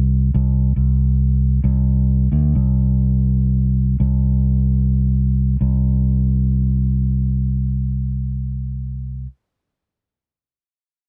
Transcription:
Already playing: C2
0.34 C2
0.76 C2
1.64 C2
2.32 D2
2.55 C2
4.00 C2
5.61 C2

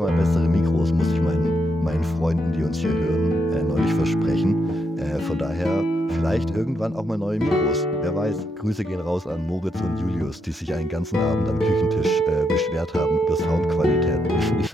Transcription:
Already playing: A4
0.08 E2 B3
0.54 E4
0.99 A3
1.45 A4
1.90 E2
2.38 B3
2.84 A3 E4
3.31 B3
3.76 A2 E3 A3 C#4 E4
4.24 C#4
4.69 muted nylon-string guitar stroke
5.19 C#4
5.65 E4
6.09 E2
6.55 muted nylon-string guitar stroke
7.41 E4
7.46 D3
7.51 F#4
7.93 D4
8.38 muted nylon-string guitar stroke
8.85 D4
9.29 D4
9.74 A2
10.21 muted nylon-string guitar stroke
10.68 F#4
11.14 A2 B4
11.60 A4
12.04 A4, muted nylon-string guitar stroke
12.50 B4
12.95 A4
13.39 E2 A4
13.84 B2 F#4
14.25 A4
14.29 G#4
14.34 A2

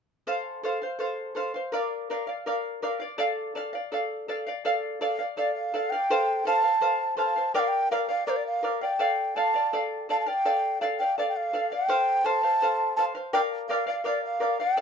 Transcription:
0.27 A4 C5 F5
0.63 A4 C5 F5
0.82 C5 F5
0.99 A4 C5 F5
1.35 A4 C5 F5
1.54 C5 F5
1.72 A#4 D5 F5
2.10 A#4 D5 F5
2.27 D5 F5
2.46 A#4 D5 F5
2.82 A#4 D5 F5
3.00 D5 F5
3.18 A4 D5 F5
3.55 A4 D5 F5
3.73 D5 F5
3.92 A4 D5 F5
4.28 A4 D5 F5
4.47 D5 F5
4.65 A4 D5 F5
5.01 A4 D5 F5
5.19 D5 F5
5.37 A4 D5 F5
5.55 F5
5.74 A4 D5 F5
5.90 D5 F5 G5
6.10 A4 C5 F5
6.45 A4 C5 F5 A5
6.64 C5 F5
6.81 A4 C5 F5
7.17 A4 C5 F5 A5
7.36 C5 F5
7.54 A#4 D5 F5 G5
7.59 F5
7.68 G5
7.91 A#4 D5 F5
8.09 D5 F5
8.27 A#4 C5 D5 F5
8.36 D5
8.47 F5
8.63 A#4 D5 F5
8.81 D5 F5 G5
8.99 A4 D5 F5
9.36 A4 D5 F5 A5
9.54 D5 F5
9.73 A4 D5 F5
10.09 A4 D5 F5 A5
10.20 A5
10.26 D5 F5 G5
10.45 A4 D5 F5
10.81 A4 D5 F5
11.00 D5 F5 G5
11.18 A4 D5 F5
11.29 G5
11.36 F5
11.53 A4 D5 F5
11.72 D5 F5 G5
11.88 A4 C5 F5
12.24 A4 C5 F5 A5
12.43 C5 F5
12.62 A4 C5 F5
12.96 A4 C5 F5 A5
13.15 C5 F5
13.33 A#4 D5 F5 G5
13.69 A#4 D5 F5
13.87 D5 F5
14.04 A#4 D5 F5
14.25 F5
14.40 A#4 D5 F5
14.60 D5 F5 G5
14.77 A4 D5 F5

